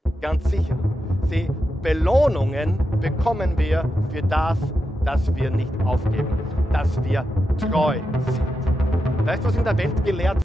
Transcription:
X:1
M:4/4
L:1/16
Q:1/4=115
K:Dm
V:1 name="Analog synth bass" clef=bass
D,, z D,, D,, F,, C, A,, z G,, D,, A,, D, D,, z D,, D,, | F,, C, A,, z G,, D,, A,, D, D,, z D,, D,, F,, C, A,, z | G,, D,, A,, D, D,, z D,, D,, F,, C, A,, z G,, D,, A,, D, | D,, z D,, D,, F,, C, A,, z G,, D,, A, F, D, z C, C, |
D,, z D,, D,, F,, C, A,, z G,, D,, A,, D, D,, z D,, D,, |]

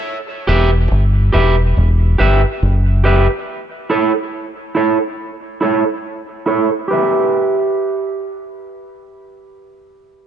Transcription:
X:1
M:4/4
L:1/16
Q:"Swing 16ths" 1/4=70
K:Edor
V:1 name="Clean electric guitar"
z2 [GBe]2 z2 [GBe]2 z2 [GBe]2 z2 [GBe]2 | z2 [EAc]2 z2 [EAc]2 z2 [EAc]2 z2 [EAc]2 | [GBe]16 |]
V:2 name="Fingered electric bass" clef=bass
z2 E,,,2 G,,,2 E,,,2 E,,,2 G,,, z F,,,3 z | z16 | z16 |]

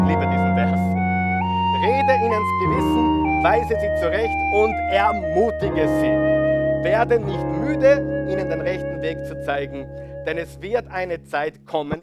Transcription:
X:1
M:12/8
L:1/16
Q:3/8=39
K:Db
V:1 name="Flute"
f4 g2 b2 a2 c'2 b2 =g a e2 g2 f2 e2 | e4- e z d12 z6 |]
V:2 name="Harp"
[G,,DFGBc]12 [E,,EF=Gd]12 | [D,,EFAc]6 [D,,EFAc]16- [D,,EFAc]2 |]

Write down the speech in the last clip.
liebe diesen Vers. Rede ihnen ins Gewissen, weise sie zurecht und ermutige sie. Werde nicht müde, ihnen den rechten Weg zu zeigen, denn es wird eine Zeit kommen,